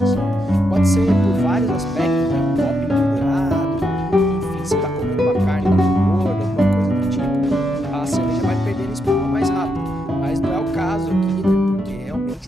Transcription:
0.00 0.11 G2 medium
0.00 1.04 A3 medium
0.00 0.16 B3 medium
0.16 0.40 A2 medium
0.16 0.75 C#4 medium
0.48 0.72 G2 medium
0.76 1.01 F#2 medium
0.76 1.05 D4 medium
1.07 1.32 G2 medium
1.07 2.85 B3 medium
1.07 1.66 E4 loud
1.38 1.62 B2 medium
1.68 1.92 D3 medium
1.68 1.97 F#4 medium
1.98 2.23 E3 medium
1.98 2.56 E4 loud
2.30 2.53 C#3 medium
2.58 2.83 B2 medium
2.58 2.87 D4 medium
2.90 3.14 A2 medium
2.90 4.68 A3 soft
2.90 3.48 C#4 medium
3.21 3.45 C#3 medium
3.51 3.75 D3 medium
3.51 3.80 E4 medium
3.82 4.06 E3 medium
3.82 4.10 F#4 medium
4.12 4.36 F#3 medium
4.12 4.70 G4 medium
4.42 4.66 E3 medium
4.71 4.96 D3 medium
4.71 6.54 A3 medium
4.71 5.16 A4 loud
5.02 5.27 B2 medium
5.19 5.34 B4 medium
5.35 5.60 G2 medium
5.35 5.64 F#4 medium
5.65 5.90 F#2 medium
5.65 5.71 F#4 loud
5.72 5.78 E4 medium
5.78 6.25 F#4 loud
5.95 6.20 G2 medium
6.25 6.51 A2 medium
6.25 6.55 E4 medium
6.58 6.83 G2 medium
6.58 8.40 B3 soft
6.58 7.17 D4 loud
6.90 7.14 B2 medium
7.18 7.43 C#3 medium
7.18 7.49 C#4 medium
7.51 7.75 D3 medium
7.51 8.10 D4 medium
7.83 8.07 C#3 medium
8.13 8.38 B2 medium
8.13 8.42 E4 medium
8.43 8.69 A2 medium
8.43 10.39 C#4 soft
8.43 9.05 F#4 medium
8.76 9.02 B2 medium
9.07 9.34 C#3 medium
9.07 9.39 G4 medium
9.40 9.67 D3 medium
9.40 10.06 F#4 loud
9.75 10.02 E3 medium
10.09 10.36 C#3 medium
10.09 10.41 E4 medium
10.43 10.70 D3 medium
10.43 11.77 A3 soft
10.43 11.41 E4 medium
10.75 11.03 E3 medium
11.10 11.37 F#3 medium
11.43 11.71 G3 medium
11.43 12.34 D4 medium
11.78 12.06 A3 medium
12.13 12.34 B3 medium

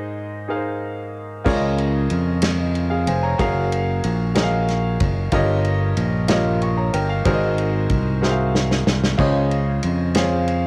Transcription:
0.00 0.45 G#2 medium
0.00 0.36 D#4 medium
0.00 0.36 G#4 medium
0.00 0.36 C5 medium
0.00 0.37 D#5 medium
0.48 1.33 D#4 medium
0.48 1.33 G#4 medium
0.48 0.56 A#4 soft
0.48 1.34 F5 medium
0.56 1.37 C5 medium
1.44 2.07 C#2 loud
1.44 2.39 C#3 medium
1.44 2.29 F4 medium
1.44 2.30 G#4 medium
1.44 2.30 A#4 medium
1.44 2.30 C#5 medium
1.44 1.53 D5 medium
1.44 kick medium
1.44 crash medium
1.53 2.33 D#5 medium
1.78 ride bell soft
2.10 3.09 F2 medium
2.10 ride bell soft
2.42 snare medium
2.42 ride bell medium
2.59 2.90 D#5 medium
2.75 ride bell soft
2.90 3.06 G#4 medium
2.90 3.06 F5 medium
3.07 3.37 F1 medium
3.07 3.23 C5 medium
3.07 3.23 G#5 medium
3.07 ride bell medium
3.23 3.38 C#5 medium
3.23 3.54 A#5 medium
3.38 4.00 F#1 loud
3.38 4.23 F#4 medium
3.38 4.23 G#4 medium
3.38 4.23 A#4 medium
3.38 4.23 C#5 medium
3.38 4.24 F5 loud
3.38 kick loud
3.38 ride bell medium
3.72 ride bell soft
4.04 4.97 A#1 loud
4.04 ride bell medium
4.35 5.19 F#4 medium
4.35 5.19 G#4 medium
4.35 5.20 A#4 medium
4.35 5.20 C#5 medium
4.35 4.43 D#5 medium
4.35 snare loud
4.35 ride bell medium
4.43 5.23 F5 medium
4.68 snare soft
4.68 ride bell soft
5.00 5.30 F#1 medium
5.00 kick loud
5.00 ride bell medium
5.32 5.93 G1 loud
5.32 6.26 G2 medium
5.32 6.16 F4 medium
5.32 6.16 G4 medium
5.32 6.17 A#4 medium
5.32 6.17 C#5 medium
5.32 6.17 D#5 loud
5.32 kick medium
5.32 ride bell medium
5.65 ride bell soft
5.97 6.90 A#1 loud
5.97 ride bell medium
6.28 7.12 F4 medium
6.28 7.13 G4 medium
6.28 6.61 A#4 medium
6.28 6.62 C#5 medium
6.28 6.62 D#5 medium
6.28 snare loud
6.28 ride bell medium
6.62 6.77 F5 soft
6.62 6.77 C#6 medium
6.62 ride bell soft
6.77 6.93 C#5 medium
6.77 6.93 A#5 medium
6.93 7.23 G1 medium
6.93 7.09 A#4 medium
6.93 7.09 G5 medium
6.93 ride bell medium
7.09 7.40 F5 medium
7.25 7.86 G#1 loud
7.25 8.18 G#2 medium
7.25 8.09 F#4 medium
7.25 8.09 G#4 medium
7.25 8.09 A#4 medium
7.25 8.09 C5 medium
7.25 7.33 D5 medium
7.25 kick loud
7.25 ride bell medium
7.33 8.13 D#5 medium
7.58 ride bell soft
7.89 8.83 C2 medium
7.89 kick medium
7.89 ride bell medium
8.22 9.05 F#4 medium
8.22 9.06 G#4 medium
8.22 9.06 A#4 medium
8.22 9.06 C5 medium
8.22 8.29 E5 medium
8.22 snare medium
8.30 9.10 F5 medium
8.55 snare medium
8.71 snare medium
8.87 9.16 C2 medium
8.87 snare medium
9.04 snare medium
9.18 9.79 C#2 medium
9.18 10.11 C#3 medium
9.18 10.02 F4 medium
9.18 10.02 G#4 medium
9.18 10.02 C5 medium
9.18 10.02 C#5 medium
9.18 10.02 D#5 medium
9.18 kick loud
9.18 splash medium
9.51 ride bell soft
9.83 10.66 F2 medium
9.83 ride bell medium
10.15 10.66 F4 medium
10.15 10.66 G#4 medium
10.15 10.66 C5 medium
10.15 10.66 C#5 medium
10.15 10.66 F5 medium
10.15 snare loud
10.15 ride bell medium
10.48 ride bell soft

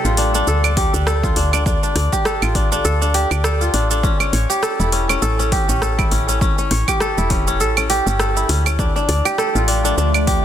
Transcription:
0.00 0.18 D4 medium
0.00 0.11 E4 medium
0.00 0.77 G4 loud
0.00 0.47 A4 loud
0.00 0.69 D5 medium
0.04 0.43 A1 medium
0.04 1.23 F4 medium
0.04 shaker soft
0.17 0.34 D4 medium
0.17 open hi-hat medium
0.35 0.64 D4 loud
0.35 shaker medium
0.47 0.88 D2 medium
0.47 1.06 A4 medium
0.47 shaker medium
0.64 0.94 D4 medium
0.64 claves medium
0.64 shaker soft
0.77 2.12 G4 loud
0.77 kick loud
0.77 open hi-hat loud
0.94 1.32 D2 loud
0.94 1.36 D4 medium
0.94 shaker medium
1.07 2.25 A4 medium
1.07 cross-stick loud
1.07 shaker medium
1.23 2.42 F4 medium
1.23 kick loud
1.23 shaker soft
1.36 1.77 D2 medium
1.36 1.53 D4 medium
1.36 open hi-hat medium
1.53 1.66 D4 medium
1.53 claves medium
1.53 shaker medium
1.66 1.83 D4 medium
1.66 kick loud
1.66 shaker medium
1.83 2.55 D4 medium
1.83 shaker soft
1.95 2.09 D2 loud
1.95 3.06 D5 medium
1.95 cross-stick soft
1.95 open hi-hat medium
2.13 3.14 G4 loud
2.13 kick medium
2.13 shaker medium
2.25 2.84 A4 loud
2.25 cross-stick loud
2.25 shaker medium
2.42 2.80 A1 medium
2.42 3.60 F4 medium
2.42 claves medium
2.42 shaker soft
2.55 2.71 D4 medium
2.55 kick loud
2.55 open hi-hat medium
2.72 3.01 D4 loud
2.72 shaker medium
2.85 3.26 D2 medium
2.85 3.44 A4 medium
2.85 shaker medium
3.01 3.31 D4 medium
3.01 shaker soft
3.14 4.49 G4 loud
3.14 open hi-hat medium
3.31 3.69 D2 loud
3.31 3.73 D4 medium
3.31 claves medium
3.31 shaker medium
3.44 4.62 A4 loud
3.44 cross-stick loud
3.44 shaker medium
3.61 4.85 F4 medium
3.61 shaker soft
3.74 4.15 A1 medium
3.74 3.90 D4 medium
3.74 open hi-hat medium
3.91 4.09 D4 medium
3.91 shaker medium
4.03 4.20 C#4 medium
4.03 kick loud
4.03 shaker medium
4.20 4.92 C#4 medium
4.20 claves medium
4.20 shaker soft
4.33 4.46 A1 loud
4.33 5.47 C#5 medium
4.33 open hi-hat medium
4.50 5.52 G4 loud
4.50 shaker medium
4.63 5.22 A4 loud
4.63 cross-stick loud
4.63 shaker medium
4.79 5.18 E1 medium
4.79 5.98 E4 medium
4.79 shaker soft
4.92 5.09 C#4 medium
4.92 open hi-hat medium
5.09 5.39 C#4 loud
5.09 claves medium
5.09 shaker medium
5.22 5.63 A1 medium
5.22 5.81 A4 medium
5.22 shaker medium
5.39 5.69 C#4 medium
5.39 shaker soft
5.52 6.88 G4 loud
5.52 kick loud
5.52 open hi-hat medium
5.69 6.07 A1 medium
5.69 6.11 C#4 medium
5.69 shaker medium
5.82 7.01 A4 loud
5.82 cross-stick loud
5.82 shaker medium
5.99 7.18 E4 medium
5.99 kick loud
5.99 claves medium
5.99 shaker soft
6.11 6.53 A1 medium
6.11 6.28 C#4 medium
6.11 open hi-hat medium
6.28 6.41 C#4 medium
6.28 shaker medium
6.41 6.58 C#4 medium
6.41 kick loud
6.41 shaker medium
6.58 7.30 C#4 medium
6.58 shaker soft
6.71 6.84 A1 loud
6.71 7.86 C#5 medium
6.71 cross-stick soft
6.71 open hi-hat medium
6.88 7.89 G4 loud
6.88 kick medium
6.88 claves medium
6.88 shaker medium
7.00 7.60 A4 loud
7.00 cross-stick loud
7.00 shaker medium
7.18 7.62 E1 medium
7.18 8.36 E4 medium
7.18 shaker soft
7.30 7.47 C#4 medium
7.30 kick loud
7.30 open hi-hat medium
7.47 7.77 C#4 loud
7.47 shaker medium
7.60 8.01 A1 loud
7.60 8.19 A4 medium
7.60 shaker medium
7.77 8.06 C#4 medium
7.77 claves medium
7.77 shaker soft
7.90 9.25 G4 loud
7.90 open hi-hat medium
8.06 8.45 G1 loud
8.06 8.49 C#4 medium
8.06 shaker medium
8.20 9.38 A4 loud
8.20 cross-stick loud
8.20 shaker medium
8.36 9.61 E4 medium
8.36 shaker soft
8.49 8.90 D2 loud
8.49 8.66 C#4 medium
8.49 open hi-hat medium
8.66 8.85 C#4 medium
8.66 claves medium
8.66 shaker medium
8.78 10.44 D3 medium
8.78 10.44 F3 medium
8.78 10.44 A3 medium
8.78 8.95 D4 medium
8.78 10.44 E5 medium
8.78 kick loud
8.78 shaker medium
8.96 9.67 D4 medium
8.96 shaker soft
9.08 9.22 D2 loud
9.08 10.19 D5 medium
9.08 open hi-hat medium
9.25 10.27 G4 loud
9.25 claves medium
9.25 shaker medium
9.38 10.44 A4 loud
9.38 cross-stick loud
9.38 shaker medium
9.55 9.93 A1 medium
9.55 10.44 F4 medium
9.55 shaker soft
9.68 9.84 D4 medium
9.68 open hi-hat medium
9.85 9.97 D4 medium
9.85 shaker medium
9.97 10.39 D2 medium
9.97 10.14 D4 medium
9.97 shaker medium
10.14 10.44 D4 medium
10.14 claves medium
10.14 shaker soft
10.27 10.44 G4 loud
10.27 kick loud
10.27 open hi-hat medium

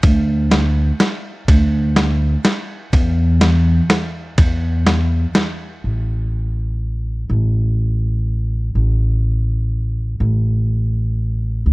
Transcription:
0.03 0.90 D2 medium
0.03 kick loud
0.03 ride medium
0.51 snare medium
0.51 ride medium
1.00 snare medium
1.00 ride medium
1.48 2.34 D2 medium
1.48 kick loud
1.48 ride medium
1.96 snare medium
1.96 ride medium
2.45 snare medium
2.45 ride medium
2.93 3.79 E2 loud
2.93 kick loud
2.93 ride medium
3.41 snare medium
3.41 ride medium
3.90 snare medium
3.90 ride medium
4.38 5.24 E2 medium
4.38 kick loud
4.38 ride medium
4.86 snare medium
4.86 ride medium
5.35 snare medium
5.35 ride medium
5.84 7.26 A1 soft
7.30 8.72 A1 medium
8.75 10.18 A1 soft
10.20 11.63 A1 medium
11.66 11.73 D2 medium

